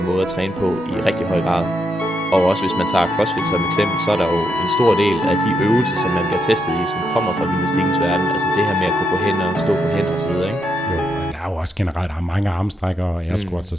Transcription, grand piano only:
Already playing: G#2 G#3 B3 E4 B4
0.22 E4
0.57 B3
0.93 A2
1.29 E3
1.64 E4
2.01 A4
2.36 E4
2.70 A3
3.06 A2
3.41 E3
3.77 E4
4.12 A4
4.49 E4
4.86 A3
5.22 F#2
5.59 C#3
5.96 F#4
6.32 A4
6.68 F#4
7.02 A3
7.37 F#2
7.74 C#3
8.11 F#4
8.48 A4
8.84 F#4
9.20 A3
9.57 E2
9.93 E3
10.28 G#4
10.62 C#5
10.97 G#4

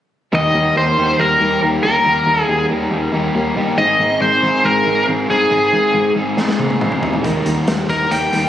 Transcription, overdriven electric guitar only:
0.32 D#3 G3 A#3 D#4 G4
0.97 G3 A#3 D#4 G4
1.40 G3 A#3 D#4 G4
1.62 G3 A#3 D#4 G4
1.84 G3 A#3 D#4 G4
2.05 D#3 G3 A#3 D#4 G4
2.69 G3 A#3 D#4 G4
3.12 G3 A#3 D#4 G4
3.34 G3 A#3 D#4 G4
3.55 G3 A#3 D#4 G4
3.77 G#2 D#3 G#3 C4 D#4 G#4
4.42 G#3 C4 D#4 G#4
4.85 G#3 C4 D#4 G#4
5.07 G#3 C4 D#4 G#4
5.29 G#3 C4 D#4 G#4
5.50 G#2 D#3 G#3 C4 D#4 G#4
6.15 G#3 C4 D#4 G#4
6.58 G#3 C4 D#4 G#4
6.80 G#3 C4 D#4 G#4
7.02 G#3 C4 D#4 G#4
7.24 D#3 G3 A#3 D#4 A#4
7.88 G3 A#3 D#4 A#4
8.32 G3 A#3 D#4 A#4

